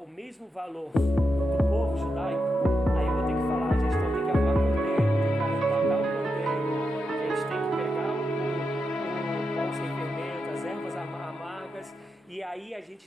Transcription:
0.94 1.17 C#2 loud
0.94 2.64 C#3 medium
0.94 2.61 E3 medium
0.94 2.62 G#3 medium
0.94 2.64 G#3 medium
0.94 2.62 C#4 medium
0.94 2.64 E4 medium
0.94 1.38 C#5 medium
0.99 2.63 G#4 medium
1.17 1.58 C#2 loud
1.17 2.02 B4 medium
1.38 2.23 C#5 medium
1.60 2.21 C#2 loud
2.02 2.65 B4 medium
2.23 4.14 C#5 medium
2.63 2.86 B1 loud
2.63 4.30 D#3 medium
2.63 4.33 D#3 medium
2.63 4.31 F#3 medium
2.63 4.33 B3 medium
2.63 4.31 B3 medium
2.63 4.33 F#4 medium
2.63 3.07 B4 medium
2.68 4.32 F#4 medium
2.86 3.68 B1 loud
2.86 3.70 A4 medium
3.08 4.55 B4 medium
3.71 3.94 B1 loud
3.71 3.98 A4 medium
3.92 4.05 F#2 loud
3.92 6.03 G#4 medium
4.03 4.13 B1 loud
4.13 6.57 F#4 medium
4.33 4.55 C#2 loud
4.33 6.02 C#3 medium
4.33 5.78 E3 medium
4.33 5.79 G#3 medium
4.33 7.69 G#3 medium
4.33 5.80 C#4 medium
4.33 6.02 E4 medium
4.33 4.76 C#5 medium
4.37 5.81 G#4 medium
4.55 4.76 C#2 loud
4.55 5.40 B4 medium
4.77 5.61 C#5 medium
4.98 5.99 G#2 loud
5.40 6.45 B4 medium
5.61 7.52 C#5 medium
5.82 6.03 E3 medium
5.82 6.03 G#3 soft
5.82 6.04 C#4 soft
5.82 6.04 G#4 medium
6.03 7.71 C#3 medium
6.03 7.71 D#4 medium
6.03 6.30 G#4 medium
6.24 7.09 A4 medium
6.46 8.51 B4 medium
7.09 7.36 A4 medium
7.30 9.57 G#4 medium
7.51 9.95 F#4 medium
7.72 11.86 C#3 medium
7.72 11.86 G#3 medium
7.72 10.33 E4 medium
7.72 11.86 E4 medium

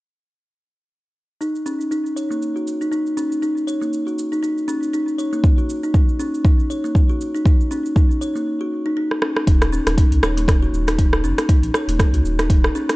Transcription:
1.41 1.53 D#4 medium
1.41 shaker soft
1.55 shaker soft
1.66 1.79 C#4 medium
1.66 shaker medium
1.81 shaker soft
1.91 1.99 D#4 medium
1.91 shaker medium
2.06 shaker soft
2.16 2.29 C#5 medium
2.16 shaker medium
2.31 2.41 A#3 medium
2.31 shaker soft
2.42 shaker soft
2.56 2.66 F#4 medium
2.56 shaker soft
2.67 shaker medium
2.81 2.87 D#4 medium
2.81 shaker soft
2.92 3.05 D#4 medium
2.92 shaker soft
3.06 shaker soft
3.17 3.30 C#4 medium
3.17 shaker medium
3.32 shaker soft
3.42 3.50 D#4 medium
3.42 shaker soft
3.57 shaker soft
3.67 3.80 C#5 medium
3.67 shaker medium
3.81 3.92 A#3 medium
3.81 shaker soft
3.93 shaker medium
4.07 4.17 F#4 medium
4.07 shaker soft
4.18 shaker medium
4.32 4.38 D#4 medium
4.32 shaker soft
4.43 4.56 D#4 medium
4.43 shaker medium
4.58 shaker soft
4.68 4.81 C#4 loud
4.68 shaker medium
4.83 shaker soft
4.93 5.01 D#4 medium
4.93 shaker medium
5.08 shaker soft
5.18 5.31 C#5 medium
5.18 shaker medium
5.33 5.43 A#3 medium
5.33 shaker soft
5.44 kick loud
5.44 shaker medium
5.58 5.68 F#4 medium
5.58 shaker soft
5.69 shaker medium
5.83 5.89 D#4 medium
5.83 shaker soft
5.94 6.07 D#4 medium
5.94 kick loud
5.94 shaker medium
6.09 shaker soft
6.20 6.32 C#4 medium
6.20 shaker medium
6.34 shaker soft
6.45 6.52 D#4 medium
6.45 kick loud
6.45 shaker medium
6.60 shaker soft
6.70 6.83 C#5 medium
6.70 shaker medium
6.84 6.95 A#3 medium
6.84 shaker soft
6.95 kick loud
6.95 shaker medium
7.10 7.19 F#4 medium
7.10 shaker soft
7.21 shaker medium
7.35 7.40 D#4 medium
7.35 shaker soft
7.45 7.58 D#4 medium
7.45 kick loud
7.45 shaker soft
7.61 shaker soft
7.71 7.84 C#4 loud
7.71 shaker medium
7.86 shaker soft
7.96 8.04 D#4 medium
7.96 kick loud
7.96 shaker medium
8.11 shaker soft
8.21 8.34 C#5 medium
8.21 shaker medium
8.36 8.46 A#3 medium
8.36 shaker soft
8.61 8.71 F#4 medium
8.86 8.92 D#4 medium
8.97 9.10 D#4 medium
9.11 cross-stick soft
9.22 9.35 C#4 medium
9.22 cross-stick medium
9.37 cross-stick medium
9.47 9.79 D#1 medium
9.47 9.60 D#4 medium
9.47 kick loud
9.47 closed hi-hat medium
9.47 shaker medium
9.62 cross-stick medium
9.62 closed hi-hat soft
9.62 shaker soft
9.72 9.85 C#4 loud
9.72 shaker medium
9.86 10.02 D#1 medium
9.86 cross-stick medium
9.86 closed hi-hat soft
9.86 shaker soft
9.98 10.05 D#4 medium
9.98 kick loud
9.98 closed hi-hat medium
9.98 shaker medium
10.12 10.19 C#2 loud
10.12 closed hi-hat soft
10.12 shaker soft
10.23 10.67 D#1 medium
10.23 10.36 C#5 medium
10.23 cross-stick medium
10.23 shaker medium
10.37 10.47 A#3 medium
10.37 closed hi-hat soft
10.37 shaker soft
10.48 kick loud
10.48 cross-stick medium
10.48 closed hi-hat medium
10.48 shaker soft
10.63 10.72 F#4 medium
10.63 shaker soft
10.73 11.25 D#1 medium
10.73 shaker medium
10.87 10.93 D#4 medium
10.87 cross-stick medium
10.87 closed hi-hat soft
10.87 shaker soft
10.98 11.11 D#4 medium
10.98 kick loud
10.98 closed hi-hat medium
10.98 shaker medium
11.13 cross-stick medium
11.13 shaker soft
11.23 11.33 F#1 medium
11.23 11.37 C#4 medium
11.23 shaker medium
11.38 cross-stick medium
11.38 closed hi-hat soft
11.38 shaker soft
11.49 11.57 D#4 medium
11.49 kick loud
11.49 closed hi-hat medium
11.49 shaker medium
11.63 11.70 A#1 medium
11.63 closed hi-hat soft
11.63 shaker soft
11.74 11.87 C#5 medium
11.74 cross-stick medium
11.74 shaker medium
11.88 12.03 D#1 medium
11.88 11.99 A#3 medium
11.88 closed hi-hat soft
11.88 shaker soft
11.99 kick loud
11.99 cross-stick medium
11.99 closed hi-hat medium
11.99 shaker medium
12.13 12.21 C#2 loud
12.13 12.24 F#4 medium
12.13 closed hi-hat soft
12.13 shaker soft
12.24 12.69 D#1 medium
12.24 shaker medium
12.39 12.45 D#4 medium
12.39 cross-stick medium
12.39 closed hi-hat soft
12.39 shaker soft
12.50 12.63 D#4 medium
12.50 kick loud
12.50 closed hi-hat medium
12.50 shaker medium
12.64 cross-stick medium
12.64 shaker soft
12.75 12.88 C#4 loud
12.75 shaker medium
12.89 cross-stick medium
12.89 closed hi-hat soft
12.89 shaker soft

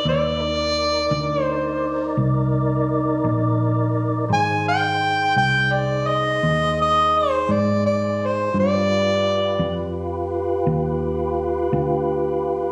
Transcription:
0.05 1.08 D#2 medium
0.05 0.41 B4 medium
0.05 0.39 D5 medium
0.05 1.43 D5 medium
0.05 0.41 E5 medium
0.39 4.25 D#4 medium
0.39 4.25 A#4 medium
0.39 4.25 D5 medium
1.11 2.14 D2 medium
1.43 2.15 C5 medium
2.17 3.20 C2 medium
3.24 4.27 A#1 medium
4.29 5.32 G#1 medium
4.29 8.50 D#4 medium
4.29 8.50 G#4 medium
4.29 8.49 C5 medium
4.34 4.65 G#5 loud
4.68 5.33 G5 loud
5.36 6.39 C2 medium
5.36 5.73 G5 loud
5.72 6.08 D5 medium
6.07 6.77 D#5 medium
6.43 7.45 D#2 medium
6.82 7.20 D#5 medium
7.18 7.53 C5 medium
7.49 8.51 G#2 medium
7.49 7.85 D5 medium
7.86 8.27 D5 medium
8.26 8.57 C5 medium
8.53 9.57 G2 medium
8.53 12.71 F4 medium
8.53 12.71 G4 medium
8.53 12.71 B4 medium
8.60 9.94 D5 medium
9.59 10.62 F2 medium
10.67 11.69 D#2 medium
11.73 12.71 D2 medium

